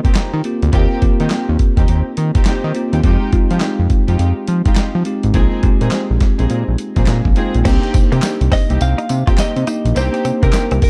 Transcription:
Already playing: tine electric piano A#3 C4 F4 G4 A#4
0.04 string section A#3 C4 D#4 G4, kick, closed hi-hat
0.15 snare, clap, closed hi-hat
0.33 analog synth bass D#3
0.44 tine electric piano A#3 C4 F4 G4, closed hi-hat
0.62 analog synth bass D2, closed hi-hat
0.73 analog synth bass D#2, string section A#3 C4 D#4 G4, tine electric piano A#3 C4 F4 A#4, kick, closed hi-hat
1.01 analog synth bass D#3, tine electric piano A#3 C4 F4 G4, kick, closed hi-hat
1.19 analog synth bass D#3, string section A#3 C4 D#4 G4, closed hi-hat
1.30 snare, clap, closed hi-hat
1.49 analog synth bass D#2
1.59 kick, closed hi-hat
1.77 analog synth bass D#2, string section A#3 C4 D#4 G4, kick, closed hi-hat
1.88 analog synth bass D#2, closed hi-hat
2.17 analog synth bass D#3, closed hi-hat
2.35 string section A#3 C4 D#4 G4, kick, closed hi-hat
2.45 string section A#3 C4 D#4 G4, snare, clap, closed hi-hat
2.64 analog synth bass D#3
2.75 tine electric piano A#3 C4 F4 G4, closed hi-hat
2.92 analog synth bass D#2, string section A#3 C4 D#4 G4, closed hi-hat
3.03 analog synth bass F2, string section G#3 D#4 F4 G4, tine electric piano G#3 C4 D#4 G4, kick, closed hi-hat
3.32 analog synth bass F3, tine electric piano G#3 C4 D#4 F4, kick, closed hi-hat
3.50 analog synth bass F3, string section G#3 D#4 F4 G4, closed hi-hat
3.60 snare, clap, closed hi-hat
3.79 analog synth bass F2
3.90 kick, closed hi-hat
4.08 analog synth bass F2, string section G#3 D#4 F4 G4, closed hi-hat
4.19 analog synth bass F2, closed hi-hat
4.47 analog synth bass F3, closed hi-hat
4.65 string section G#3 D#4 F4 G4, kick, closed hi-hat
4.76 snare, clap, closed hi-hat
4.95 analog synth bass F3
5.05 tine electric piano G#3 C4 D#4 G4, closed hi-hat
5.23 analog synth bass G#1, closed hi-hat
5.34 analog synth bass A#1, tine electric piano G#3 C4 D#4 F4, string section A#3 C4 D#4 G#4, kick, closed hi-hat
5.63 analog synth bass A#2, tine electric piano G#3 C4 D#4 G4, kick, closed hi-hat
5.81 analog synth bass A#2, string section A#3 C4 D#4 G#4, closed hi-hat
5.91 snare, clap, closed hi-hat
6.10 analog synth bass A#1
6.20 kick, snare, closed hi-hat
6.38 analog synth bass A#1, string section A#3 C4 D#4 G#4, closed hi-hat
6.50 analog synth bass A#2, closed hi-hat
6.68 analog synth bass A#1
6.78 closed hi-hat
6.96 analog synth bass A#1, string section A#3 C4 D#4 G#4, kick, closed hi-hat
7.06 analog synth bass A#2, tine electric piano F5, snare, clap, closed hi-hat
7.25 analog synth bass A#1, kick
7.36 tine electric piano G#3 C4 D#4 F4 G5, string section A#3 C4 D#4 G#4, closed hi-hat
7.54 analog synth bass A#1, closed hi-hat
7.65 analog synth bass C2, string section A#3 C4 D#4 G4, tine electric piano A#3 D4 D#4 G4, clean electric guitar C4, kick, closed hi-hat, crash, tambourine
7.83 closed hi-hat
7.94 analog synth bass C3, muted clean electric guitar stroke, kick, closed hi-hat, tambourine
8.11 analog synth bass C3, string section A#3 C4 D#4 G4, clean electric guitar A#3, closed hi-hat
8.22 snare, clap, closed hi-hat, tambourine
8.41 analog synth bass C2, closed hi-hat
8.52 clean electric guitar C4 D#5, kick, snare, open hi-hat
8.69 analog synth bass C2, string section A#3 C4 D#4 G4, closed hi-hat
8.81 analog synth bass C2, clean electric guitar F5, closed hi-hat, tambourine
8.98 clean electric guitar D#4, closed hi-hat
9.09 analog synth bass C3, muted clean electric guitar stroke, closed hi-hat, tambourine
9.27 string section A#3 C4 D#4 G4, clean electric guitar F4, kick, closed hi-hat
9.38 clean electric guitar D#5, snare, clap, closed hi-hat, tambourine
9.56 analog synth bass C3, closed hi-hat
9.67 tine electric piano A#3 D4 D#4 G4, clean electric guitar D#4, closed hi-hat, tambourine
9.85 analog synth bass A#1, closed hi-hat
9.95 analog synth bass C2, string section A#3 C4 D#4 G4, tine electric piano A#3 D4 D#4 G4, clean electric guitar C5, closed hi-hat, tambourine
10.14 muted clean electric guitar stroke, closed hi-hat
10.25 analog synth bass C3, clean electric guitar C4, closed hi-hat, tambourine
10.42 analog synth bass C3, string section A#3 C4 D#4 G4, clean electric guitar A#3 A#4, kick, closed hi-hat
10.53 snare, clap, closed hi-hat, tambourine
10.71 analog synth bass C2, clean electric guitar C4, closed hi-hat
10.82 clean electric guitar A#4, muted clean electric guitar stroke, kick, open hi-hat

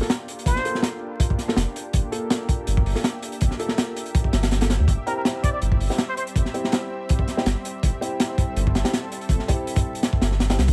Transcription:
Already playing: analog synth pad A#3 D4 F4 G4
0.01 grand piano A#3 F4 A4, snare
0.10 snare, closed hi-hat
0.28 closed hi-hat
0.39 closed hi-hat
0.46 sub bass G1, muted trumpet C5, kick, closed hi-hat
0.56 snare
0.65 grand piano A#3 F4 A4, closed hi-hat
0.75 snare
0.83 snare, closed hi-hat
1.20 kick, closed hi-hat
1.30 kick
1.38 snare, closed hi-hat
1.48 grand piano A#3 F4 A4, snare
1.56 sub bass F1, snare, closed hi-hat
1.76 closed hi-hat
1.93 sub bass G1, analog synth pad E5, kick, closed hi-hat
2.12 grand piano A#3 F4 A4, closed hi-hat
2.30 snare, closed hi-hat
2.49 kick, closed hi-hat
2.67 sub bass G1, closed hi-hat
2.77 kick
2.86 sub bass G1, open hi-hat
2.95 grand piano A#3 F4 A4, snare
3.04 snare, closed hi-hat
3.23 closed hi-hat
3.32 closed hi-hat
3.41 sub bass G1, kick, closed hi-hat
3.51 snare
3.59 grand piano A#3 F4 A4, closed hi-hat
3.68 snare
3.78 snare, closed hi-hat
3.97 closed hi-hat
4.06 closed hi-hat
4.15 kick, closed hi-hat
4.24 kick
4.33 sub bass G1, snare, closed hi-hat
4.43 snare, closed hi-hat
4.51 snare, closed hi-hat
4.61 grand piano A#3 F4 A4, snare, closed hi-hat
4.70 snare, closed hi-hat
4.80 sub bass D2
4.88 sub bass G1, analog synth pad G3 C4, kick, closed hi-hat
5.06 grand piano C4 E4 G4, muted trumpet A#4, closed hi-hat
5.17 muted trumpet A#4
5.25 snare, closed hi-hat
5.43 muted trumpet D5, kick, closed hi-hat
5.53 muted trumpet D5
5.62 sub bass G1, closed hi-hat
5.72 kick
5.80 sub bass G1, open hi-hat
5.90 grand piano C4 E4 G4, snare
5.98 snare, closed hi-hat
6.09 muted trumpet C5
6.17 muted trumpet C5, closed hi-hat
6.27 closed hi-hat
6.36 sub bass G1, kick, closed hi-hat
6.45 snare
6.54 grand piano C4 E4 G4, closed hi-hat
6.64 snare
6.72 snare, closed hi-hat
7.09 kick, closed hi-hat
7.19 kick
7.28 snare, closed hi-hat
7.37 grand piano C4 E4 G4, snare
7.46 sub bass G1, snare, closed hi-hat
7.65 closed hi-hat
7.83 sub bass G1, analog synth pad A4, kick, closed hi-hat
8.01 grand piano C4 E4 G4, closed hi-hat
8.20 snare, closed hi-hat
8.38 kick, closed hi-hat
8.56 sub bass G1, closed hi-hat
8.67 kick
8.75 sub bass G1, snare, closed hi-hat
8.84 grand piano C4 E4 G4, snare, closed hi-hat
8.93 snare, closed hi-hat
9.12 closed hi-hat
9.21 closed hi-hat
9.29 sub bass G1, kick, closed hi-hat
9.39 snare
9.48 grand piano C4 E4 G4, kick, closed hi-hat
9.67 closed hi-hat
9.76 kick, closed hi-hat
9.95 closed hi-hat
10.03 snare, closed hi-hat
10.13 kick
10.21 sub bass G1, snare, closed hi-hat
10.31 snare
10.40 snare, closed hi-hat
10.50 grand piano C4 E4 G4, snare, closed hi-hat
10.59 sub bass C2, snare, closed hi-hat
10.68 sub bass D2, kick, closed hi-hat

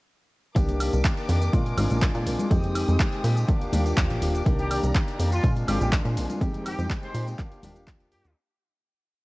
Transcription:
0.55 analog synth bass C2, clean electric guitar D#3 A#3 D4 G4, tine electric piano D#3 A#3 D4 G4, violin section A#4 D6, kick, closed hi-hat, tambourine, shaker
0.68 closed hi-hat, tambourine, low conga
0.79 clean electric guitar D#3 A#3 D4 G4, open hi-hat, high woodblock, shaker
0.93 analog synth bass C2, closed hi-hat, tambourine, shaker
1.04 clean electric guitar D#3 A#3 D4 G4, kick, clap, closed hi-hat, shaker
1.17 closed hi-hat, tambourine
1.28 analog synth bass F2, clean electric guitar D#3 A#3 D4 G4, open hi-hat, shaker
1.41 clean electric guitar A#3 D4 G4, closed hi-hat, tambourine, shaker
1.53 analog synth bass A#2, clean electric guitar F3 G#3 D4 F4, tine electric piano G#3 C4 D4 F4, violin section G#5, kick, closed hi-hat, tambourine, shaker
1.65 clean electric guitar G#3 D4 F4, closed hi-hat, tambourine
1.77 analog synth bass G#1, clean electric guitar F3 G#3 D4 F4, open hi-hat, high conga, high woodblock, shaker
1.90 analog synth bass A#1, clean electric guitar G#3 D4 F4, closed hi-hat, tambourine, low conga, shaker
2.01 clean electric guitar F3 G#3 F4, kick, clap, closed hi-hat, tambourine, shaker
2.15 analog synth bass A#2, closed hi-hat, tambourine
2.26 analog synth bass A#1, open hi-hat, low conga, shaker
2.39 clean electric guitar G#3 D4 F4, closed hi-hat, tambourine, high conga, shaker
2.50 analog synth bass F2, clean electric guitar D#3 G#3 C4 G4, tine electric piano G#3 C4 D#4 G4, violin section G#3 G5 D#6, kick, closed hi-hat, tambourine, shaker
2.64 closed hi-hat, tambourine, low conga
2.75 clean electric guitar D#3 G#3 C4 G4, open hi-hat, high woodblock, shaker
2.88 analog synth bass F2, closed hi-hat, tambourine, high conga, shaker
2.99 clean electric guitar D#3 G#3 C4 G4, kick, clap, closed hi-hat, tambourine, shaker
3.12 closed hi-hat, tambourine
3.23 analog synth bass A#2, clean electric guitar D#3 G#3 C4 G4, open hi-hat, shaker
3.36 clean electric guitar G#3 C4 G4, closed hi-hat, tambourine, shaker
3.48 clean electric guitar F3 A#3 D4 G4, tine electric piano A#3 D4 F4 G4, violin section G4 F5 D6, kick, closed hi-hat, tambourine, shaker
3.61 analog synth bass D#2, clean electric guitar A#3 D4 G4, closed hi-hat, tambourine
3.72 analog synth bass D#2, clean electric guitar F3 A#3 D4 G4, open hi-hat, high conga, shaker
3.85 clean electric guitar A#3 D4 G4, closed hi-hat, tambourine, shaker
3.97 analog synth bass D#2, clean electric guitar F3 G4, kick, clap, closed hi-hat, shaker
4.10 analog synth bass A#1, closed hi-hat, tambourine
4.22 analog synth bass D#1, open hi-hat, shaker
4.34 clean electric guitar A#3 D4 G4, closed hi-hat, tambourine, shaker
4.45 analog synth bass C2, clean electric guitar D#3 A#3 D4 G4, tine electric piano D#3 A#3 D4 G4, violin section D5 A#5, kick, closed hi-hat, tambourine, shaker
4.58 horn section G4, closed hi-hat, tambourine, low conga
4.70 clean electric guitar D#3 A#3 D4 G4, open hi-hat, high woodblock, shaker
4.83 analog synth bass C2, closed hi-hat, tambourine, shaker
4.94 clean electric guitar A#3 D4 G4, kick, clap, closed hi-hat, tambourine, shaker
5.08 closed hi-hat, tambourine
5.19 analog synth bass F2, clean electric guitar D#3 A#3 D4 G4, open hi-hat, shaker
5.31 clean electric guitar A#3 D4 G4, horn section F4, closed hi-hat, tambourine, shaker
5.43 analog synth bass A#2, clean electric guitar F3 G#3 D4 F4, tine electric piano G#3 C4 D4 F4, violin section D4 A#4 G#5, kick, closed hi-hat, tambourine, shaker
5.56 clean electric guitar G#3 D4 F4, closed hi-hat, tambourine
5.67 analog synth bass G#1, clean electric guitar F3 G#3 D4 F4, horn section G4, open hi-hat, high conga, high woodblock, shaker
5.80 analog synth bass A#1, clean electric guitar G#3 D4 F4, horn section G4, closed hi-hat, tambourine, low conga, shaker
5.92 clean electric guitar F3 D4 F4, kick, clap, closed hi-hat, tambourine, shaker
6.05 analog synth bass A#2, closed hi-hat, tambourine
6.17 analog synth bass A#1, open hi-hat, low conga, shaker
6.29 clean electric guitar G#3 D4 F4, closed hi-hat, tambourine, high conga, shaker
6.41 analog synth bass F2, clean electric guitar D#3 G#3 C4 G4, tine electric piano G#3 C4 D#4 G4, violin section G#3 D#4 G5, kick, closed hi-hat, tambourine, shaker
6.54 closed hi-hat, tambourine, low conga
6.65 clean electric guitar D#3 G#3 C4 G4, horn section G4, open hi-hat, high woodblock, shaker
6.78 analog synth bass F2, closed hi-hat, tambourine, high conga, shaker
6.89 clean electric guitar D#3 G#3 C4 G4, kick, clap, closed hi-hat, shaker
7.02 horn section C5, closed hi-hat, tambourine
7.14 analog synth bass A#2, clean electric guitar D#3 G#3 C4 G4, open hi-hat, shaker
7.26 clean electric guitar G#3 C4 G4, closed hi-hat, tambourine, shaker
7.38 clean electric guitar F3 D4 G4, tine electric piano A#3 D4 F4 G4, violin section D4 G4 F5, kick, clap, closed hi-hat, shaker
7.51 analog synth bass D#1, clean electric guitar A#3 D4 G4, closed hi-hat, tambourine
7.62 analog synth bass D#1, clean electric guitar F3 A#3 D4 G4, open hi-hat, high conga, shaker
7.75 clean electric guitar A#3 D4 G4, closed hi-hat, tambourine, shaker
7.87 clean electric guitar F3 G4, kick, clap, closed hi-hat, shaker
8.00 closed hi-hat, tambourine
8.12 analog synth bass G2, horn section G4, open hi-hat, shaker
8.24 analog synth bass D#2, clean electric guitar A#3 D4 G4, closed hi-hat, tambourine, shaker

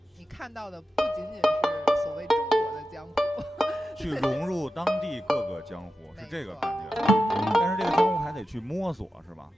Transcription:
0.98 shamisen D#5
1.44 shamisen D#5
1.64 shamisen D5
1.88 shamisen D5
2.30 shamisen A#4
2.51 shamisen A4
3.17 shamisen D5
3.61 shamisen D#5
4.23 shamisen D5
4.87 shamisen D#5
5.30 shamisen D5
6.63 shamisen G4
6.92 shamisen A3
6.96 shamisen A#3 D4
7.03 shamisen D#4 G4
7.08 shamisen A4, taiko rim, taiko high
7.30 shamisen G3 A3
7.36 shamisen A#3 D4
7.42 shamisen D#4
7.47 shamisen G4 A4
7.55 shamisen A#4
7.81 shamisen A3 A#3
7.87 shamisen D4 D#4
7.93 shamisen G4
7.98 shamisen A4

